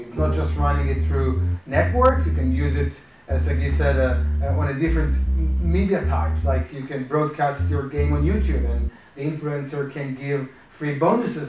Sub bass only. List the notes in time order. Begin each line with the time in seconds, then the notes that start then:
0.18 D#2
0.57 D2
0.97 D#2
1.35 F2
1.74 F2
1.94 D2
2.13 D#2
3.30 D#2
3.70 D2
4.09 D2
4.47 F2
4.86 A#1
5.07 C2
5.25 C2
5.64 D2
6.03 D#2
6.42 D#2
7.59 F2
7.97 D#2
8.18 D2
8.37 C2